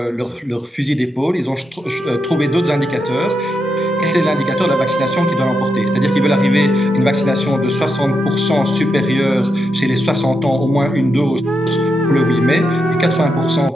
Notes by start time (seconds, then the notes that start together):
1.20 B2 E3
1.49 G3
1.65 E4 G4
1.82 G4
1.98 B5
2.43 A4
3.01 B4
3.61 C5
6.02 C5
6.06 B4
6.61 A4
7.23 G4
11.44 A4
11.76 E5
11.81 A4
12.04 G4
12.62 F#4
13.23 E4